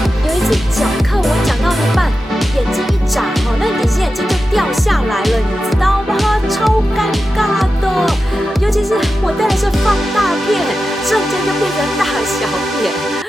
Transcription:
<<
  \new Staff \with { instrumentName = "Supersaw synth" } { \time 4/4 \key g \major \tempo 4 = 127 <a c' e' g' c''>8 r16 <a c' e' g' c''>8. <a c' e' g' d''>8 r8 <a c' e' g' b'>8. <a c' e' g' b'>8. | <d' fis' a'>8 r16 <d' fis' a'>8. <d' fis' b'>8 r8 <d' fis' a'>8. <d' fis' a'>8. | <d' fis' a'>8 r16 <d' fis' a'>8. <d' fis' b'>8 r8 <d' fis' a'>8. <d' fis' a'>8. | <e' g' b'>8 r16 <e' g' b'>8. <e' g' d''>8 r8 <e' g' a'>8. <e' g' a'>8. |
<e' g' b'>8 r16 <e' g' b'>8. <e' g' d''>8 r8. <e' g' d''>8. <e' g' b'>8 | <d' g' b'>16 r16 <d' g' b'>2.~ <d' g' b'>8~ | <d' g' b'>1 | }
  \new Staff \with { instrumentName = "Felt piano" } { \time 4/4 \key g \major <a, a c' e' g'>16 r8 <a, a c' e' g'>16 r8 <a, a c' e' g'>16 r8 <a, a c' e' g'>16 <a, a c' e' b'>16 r8 <a, a c' e' g'>16 r8 | <fis a d' fis'>16 r8 <fis a d' fis'>16 r8 <fis a d' fis'>16 r8 <fis a d' fis'>16 r8 <fis a d' fis'>4 | <fis a d' fis'>16 r8 <fis a d' fis'>16 r8 <fis a d' fis'>16 r8 <fis a d' fis'>16 r8 <fis a d' fis'>4 | <g b e' g'>16 r8 <g b e' g'>16 r8 <g b e' g'>16 r8 <g b e' g'>16 r8 <g b e' g'>4 |
<g b e' g'>16 r8 <g b e' g'>16 r8 <g b e' g'>16 r8 <g b e' g'>16 r8 <g b e' g'>4 | <g b d' g'>16 r16 <g b d' g'>2.~ <g b d' g'>8~ | <g b d' g'>1 | }
  \new Staff \with { instrumentName = "String section" } { \time 4/4 \key g \major << { <c g'>1 | <d fis'>1~ | <d fis'>1 | <e g'>1~ |
<e g'>1 | <d b g'>1~ | <d b g'>1 | } \\ { a1~ | a1~ | a1 | b1~ |
b1 | r1 | r1 | } >> }
  \new Staff \with { instrumentName = "Detuned saw bass" } { \clef bass \time 4/4 \key g \major a,,8. a,,8. a,,16 r8. a,,8. a,8. | r1 | r1 | r1 |
r1 | r1 | r1 | }
  \new DrumStaff \with { instrumentName = "Drums" } \drummode { \time 4/4 bd8 hho8 <bd sn>8 hho8 bd8 hho8 <bd sn>8 hho8 | bd4 <bd sn>4 bd4 <bd sn>4 | bd4 <bd sn>4 bd4 <bd sn>4 | bd4 <bd sn>4 bd4 <bd sn>4 |
bd4 <bd sn>4 bd4 <bd sn>4 | <bd sn>8 <cymc bd>8 r4 r4 r4 | r4 r4 r4 r4 | }
>>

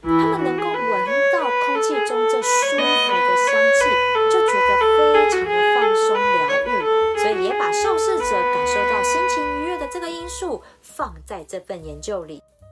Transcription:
\new Staff \with { instrumentName = "Viola" } { \time 4/4 \key b \mixolydian \tempo 4 = 88 << { e'8 fis'16 gis'16 b'8 cis''8 b'8 a'16 gis'16 a'8 b'16 cis''16 | dis''8 b'8 cis''8 b'8 a'8 b'8 a'8 gis'16 fis'16 | gis'8 a'8 b'8 cis''16 b'16 a'8 gis'16 fis'16 gis'8 a'8 | b'2. r4 | } \\ { e8 r2. r8 | b8 r2. r8 | r1 | b4. r2 r8 | } >> }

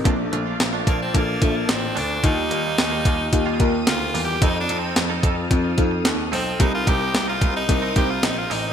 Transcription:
<<
  \new Staff \with { instrumentName = "String machine" } { \time 4/4 \key bes \major \tempo 4 = 110 << { f''1 | ees'''1~ | ees'''1 | ees'''1 | } \\ { <d'' a''>1 | <g' f''>1 | <a' f''>1 | <c'' bes''>1 | } >> }
  \new Staff \with { instrumentName = "FM electric piano" } { \time 4/4 \key bes \major <bes d' f' a'>2 <bes d' f' a'>8 <bes d' f' a'>4. | <bes ees' f' g'>2 <bes ees' f' g'>8 <bes ees' f' bes'>4. | <c' ees' f' a'>2 <c' ees' f' a'>8 <c' ees' f' a'>4. | <c' ees' g' bes'>2 <c' ees' g' bes'>8 <c' ees' g' bes'>4. | }
  \new Staff \with { instrumentName = "FM electric piano" } { \clef bass \time 4/4 \key bes \major bes,4. r2 r8 | ees4. r2 r8 | r1 | c4. r2 r8 | }
  \new Staff \with { instrumentName = "Tenor saxophone" } { \time 4/4 \key bes \major r4. bes16 c'16 bes8 a16 bes16 c'8 d'8 | ees'2~ ees'8 r8 \tuplet 3/2 { f'4 g'8 } | \tuplet 3/2 { ees'8 d'8 c'8~ } c'16 r2 r16 c'8 | ees'16 f'16 g'8 g'16 f'8 ees'8. g'16 f'16 ees'16 f'16 ees'8 | }
  \new Staff \with { instrumentName = "Clean electric guitar" } { \time 4/4 \key bes \major <a d' f'>8 <a d' f'>16 <a d' f'>16 r16 <a d' f'>16 <a d' f'>16 r4. r16 <a d' f'>16 <a d' f'>16 | <g bes f'>8 <g bes f'>16 <g bes f'>16 r16 <g bes f'>16 <g bes f'>16 r8 <g bes f'>16 <g bes f'>16 r8. <g bes f'>8 | <c' ees' a'>8 <c' ees' a'>16 <c' ees' a'>16 r16 <c' ees' a'>16 <c' ees' a'>16 r4. r16 <c' ees' a'>16 <c' ees' a'>16 | <c' ees' bes'>8 <c' ees' bes'>16 <c' ees' bes'>16 r16 <c' ees' bes'>16 <c' ees' bes'>16 r8 <c' ees' bes'>16 <c' ees' bes'>16 r8. <c' ees' bes'>8 | }
  \new Staff \with { instrumentName = "Grand piano" } { \clef bass \time 4/4 \key bes \major bes,,8 bes,,8 bes,,8 bes,,8 bes,,8 bes,,8 a,,8 d,8 | ees,8 ees,8 ees,8 ees,8 ees,8 ees,8 d,8 e,8 | f,8 f,8 f,8 f,8 f,8 f,8 ees,8 ces,8 | c,8 c,8 c,8 c,8 c,8 c,8 bes,,8 a,,8 | }
  \new DrumStaff \with { instrumentName = "Drums" } \drummode { \time 4/4 <hh bd>8 hh8 <hh sn>8 <hh bd>8 <hh bd>8 <hh bd>8 <hh sn>8 hho8 | <hh bd>8 hh8 <hh sn>8 <hh bd>8 <hh bd>8 <hh bd>8 <hh sn>8 hho8 | <hh bd>8 hh8 <hh sn>8 <hh bd>8 <hh bd>8 <hh bd>8 <hh sn>8 hho8 | <hh bd>8 <hh bd>8 <hh sn>8 <hh bd>8 <hh bd>8 <hh bd>8 <hh sn>8 hho8 | }
>>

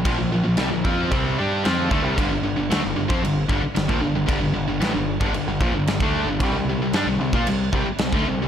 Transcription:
<<
  \new Staff \with { instrumentName = "Distorted electric guitar" } { \clef bass \time 4/4 \key g \dorian \tempo 4 = 113 <bes, f>16 <bes, f>16 <bes, f>16 <bes, f>16 <c g>16 <bes, f>16 <f c' f'>8 <c g c'>8 <g d' g'>8 <f c' f'>8 <d a>16 <c g>16 | <g, d>16 <g, d>16 <g, d>16 <g, d>16 <d a>16 <g, d>16 <g, d>16 <f c'>16 <g, d>8 <g, d>16 r16 <g, d>16 <bes, f>16 <g, d>16 <g, d>16 | <g, d>16 <g, d>16 <g, d>16 <g, d>16 <a, e>16 <g, d>8 <g, d>16 <g, d>16 <g, d>16 <bes, f>16 <g, d>16 <g, d>16 <d a d'>8 <g, d>16 | <c g>16 <c g>16 <c g>16 <c g>16 <g d'>16 <c g>16 <c g>16 <bes f'>16 <c g>8 <c g>16 r16 <c g>16 <d a>16 <c g>16 <c g>16 | }
  \new Staff \with { instrumentName = "Picked electric bass" } { \clef bass \time 4/4 \key g \dorian bes,,16 bes,,16 bes,,16 bes,,16 c,16 bes,,16 f,8 c,8 g,8 f,8 d,16 c,16 | g,,16 g,,16 g,,16 g,,16 d,16 g,,16 g,,16 f,16 g,,8 g,,16 r16 g,,16 bes,,16 g,,16 g,,16 | g,,16 g,,16 g,,16 g,,16 a,,16 g,,8 g,,16 g,,16 g,,16 bes,,16 g,,16 g,,16 d,8 g,,16 | c,16 c,16 c,16 c,16 g,16 c,16 c,16 bes,16 c,8 c,16 r16 c,16 d,16 c,16 c,16 | }
  \new DrumStaff \with { instrumentName = "Drums" } \drummode { \time 4/4 <cymc bd>4 <cymc sn>8 bd8 <cymc bd>4 <cymc sn>8 bd8 | <cymc bd>4 <cymc sn>8. bd16 cymc8 bd8 <cymc sn>16 bd8. | <cymc bd>4 <cymc sn>8. bd16 cymc8 bd8 <cymc sn>16 bd8. | <cymc bd>4 <cymc sn>8. bd16 cymc8 bd8 <cymc sn>16 bd8. | }
>>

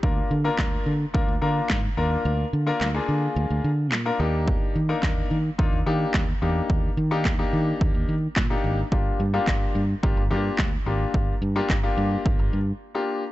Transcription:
<<
  \new Staff \with { instrumentName = "Grand piano" } { \time 4/4 \key ees \major \tempo 4 = 108 <bes d' f' bes'>8 r16 <bes d' f' bes'>8. r8 <bes d' f' bes'>16 r16 <bes d' f' bes'>8. r16 <bes d' f' bes'>8~ | <bes d' f' bes'>16 r8 <bes d' f' bes'>16 r16 <bes d' f' aes'>4~ <bes d' f' aes'>16 r8. <bes d' f' bes'>16 <bes d' ees' g'>8~ | <bes d' ees' g'>8 r16 <bes d' ees' bes'>8. r8 <bes d' ees' f'>16 r16 <bes d' ees' g'>8. r16 <bes d' ees' g'>8~ | <bes d' ees' g'>16 r8 <bes d' ees' g'>16 r16 <bes d' ees' g'>4~ <bes d' ees' g'>16 r8. <bes d' ees' g'>8 r16 |
<bes d' f' g'>8 r16 <bes d' f' g'>8. r8 <bes d' f' g'>16 r16 <bes d' f' g'>8. r16 <bes d' f' g'>8~ | <bes d' f' g'>16 r8 <bes d' f' g'>16 r16 <bes d' f' g'>4~ <bes d' f' g'>16 r8. <bes d' f' g'>8 r16 | }
  \new Staff \with { instrumentName = "Fingered electric bass" } { \clef bass \time 4/4 \key ees \major d,8 d8 d,8 d8 d,16 d,16 d8 aes,8 ees,8 | d,8 d8 d,8 d8 d,16 d,16 d8 bes,8 ees,8~ | ees,8 ees8 ees,8 ees8 ees,16 ees,16 ees8 ees,8 e,8 | ees,8 ees8 ees,8 ees8 ees,16 ees,16 ees8 bes,8 aes,,8 |
g,,8 g,8 g,,8 g,8 g,,16 g,,16 g,8 d,8 aes,,8 | g,,8 g,8 g,,8 g,8 g,,16 g,,16 g,8 r4 | }
  \new DrumStaff \with { instrumentName = "Drums" } \drummode { \time 4/4 bd4 <hc bd sn>4 bd4 <hc bd sn>4 | r4 <hc sn>4 r4 <hc sn>4 | bd4 <hc bd sn>4 bd4 <hc bd sn>4 | bd4 <hc bd sn>4 bd4 <hc bd sn>4 |
bd4 <hc bd sn>4 bd4 <hc bd sn>4 | bd4 <hc bd sn>4 bd4 r4 | }
>>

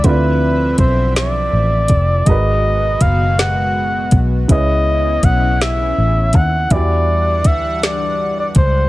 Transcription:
<<
  \new Staff \with { instrumentName = "Flugelhorn" } { \time 6/8 \key gis \phrygian \tempo 4. = 54 b'4 c''8 d''4. | dis''4 eis''8 fis''4 r8 | dis''4 fis''8 e''4 fis''8 | d''4 e''8 d''8. d''16 bis'8 | }
  \new Staff \with { instrumentName = "Grand piano" } { \time 6/8 \key gis \phrygian <d c' e' f' d''>2. | <gis dis' fis' ais' b'>2. | <cis cis' e' b' cis''>2. | <e e' fis' g' d''>2. | }
  \new Staff \with { instrumentName = "Analog synth pad" } { \time 6/8 \key gis \phrygian <d f c' e''>2. | <b, gis b fis'>2. | <cis cis' e'>2. | <e g d' fis''>2. | }
  \new Staff \with { instrumentName = "Fingered electric bass" } { \clef bass \time 6/8 \key gis \phrygian d,4 b,,4 a,,8 f,,8 | gis,,4 fis,,4. b,,8 | cis,4 b,,4 a,,8 dis,8 | e,4 d,4. cis,8 | }
  \new DrumStaff \with { instrumentName = "Drums" } \drummode { \time 6/8 <hh bd>4 <hh bd>8 <hh sn>4 <hh bd>8 | <hh bd>4 <hh bd>8 <hh sn>4 <hh bd>8 | <hh bd>4 <hh bd>8 <hh sn>4 <hh bd>8 | <hh bd>4 <hh bd>8 <hh sn>4 <hh bd>8 | }
>>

